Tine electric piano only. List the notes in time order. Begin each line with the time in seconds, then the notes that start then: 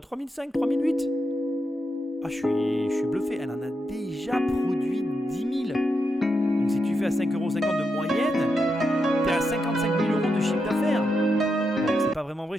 0.54 C#4 E4 B4
2.43 C4 D#4 G#4
4.32 B3 C#4 F#4
5.74 B3 C#4 F#4
6.21 G#3 C#4 E4
8.11 B3 C#4 E4
8.34 B3 C#4 E4
8.81 B3 C#4 D#4
10.00 G#3 C4 D#4
10.23 G#3 C4 F#4
10.70 G#3 C4 D#4
11.77 G#3 C4 D#4
11.89 B3 C#4 F#4